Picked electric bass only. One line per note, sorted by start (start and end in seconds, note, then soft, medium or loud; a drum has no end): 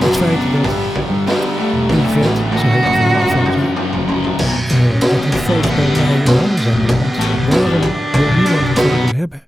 0.01 0.50 F#1 medium
0.64 0.88 G1 loud
1.10 1.35 G2 medium
1.73 1.86 E1 medium
1.90 2.14 D1 loud
2.21 2.69 A1 medium
2.83 3.07 F#1 medium
3.30 3.54 F#1 loud
3.94 4.29 F#1 medium
4.40 4.54 B0 medium
4.55 4.69 B0 medium
4.70 4.99 B0 medium
5.17 muted picked electric bass stroke soft
5.32 muted picked electric bass stroke soft
5.47 5.77 A1 loud
5.79 5.93 G1 loud
5.94 6.09 B0 loud
6.25 6.40 B0 medium
6.73 6.88 B0 medium
6.89 7.02 B0 medium
7.03 muted picked electric bass stroke soft
7.18 7.33 A1 medium
7.34 7.63 B0 medium
7.65 7.80 G1 loud
7.83 muted picked electric bass stroke soft
8.28 8.43 B0 medium
8.59 8.74 B0 medium
8.75 8.90 B0 medium
8.91 9.12 B0 loud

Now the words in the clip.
Het feit dat Yvette, zo heet de vrouw op de foto, eh, dat die foto's bij mij in handen zijn beland. Waarom wil niemand die foto's hebben?